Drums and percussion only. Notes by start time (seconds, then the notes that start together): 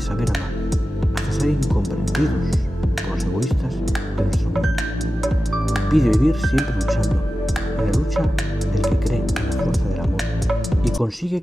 0.27 kick, closed hi-hat
0.35 finger snap
0.72 kick, closed hi-hat
1.03 kick
1.17 finger snap, closed hi-hat
1.40 closed hi-hat
1.63 closed hi-hat
1.70 kick
1.85 closed hi-hat
2.08 closed hi-hat
2.15 finger snap
2.53 kick, closed hi-hat
2.83 kick
2.98 finger snap, closed hi-hat
3.20 closed hi-hat
3.42 closed hi-hat
3.51 kick
3.88 kick, closed hi-hat
3.95 finger snap
4.18 low woodblock
4.33 kick, closed hi-hat
4.55 low woodblock
4.63 kick
4.78 finger snap, closed hi-hat
5.01 closed hi-hat
5.23 closed hi-hat, low woodblock
5.31 kick
5.46 closed hi-hat
5.68 closed hi-hat
5.76 finger snap
6.13 kick, closed hi-hat
6.44 kick
6.58 finger snap, closed hi-hat
6.81 closed hi-hat
6.88 low woodblock
7.03 closed hi-hat
7.11 kick
7.49 kick, closed hi-hat
7.56 finger snap
7.79 low woodblock
7.93 kick, closed hi-hat
8.16 low woodblock
8.24 kick
8.38 finger snap, closed hi-hat
8.61 closed hi-hat
8.84 closed hi-hat, low woodblock
8.92 kick
9.06 closed hi-hat
9.29 kick, closed hi-hat
9.36 finger snap
9.52 closed hi-hat
9.59 low woodblock
9.74 kick, closed hi-hat
10.04 kick
10.19 finger snap, closed hi-hat
10.42 kick, closed hi-hat
10.50 low woodblock
10.64 closed hi-hat
10.72 kick
10.87 closed hi-hat
10.95 cabasa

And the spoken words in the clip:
saber amar hasta ser incomprendidos por los egoístas de nuestro mundo. Pide vivir siempre luchando, en la lucha del que cree en la fuerza del amor y consigue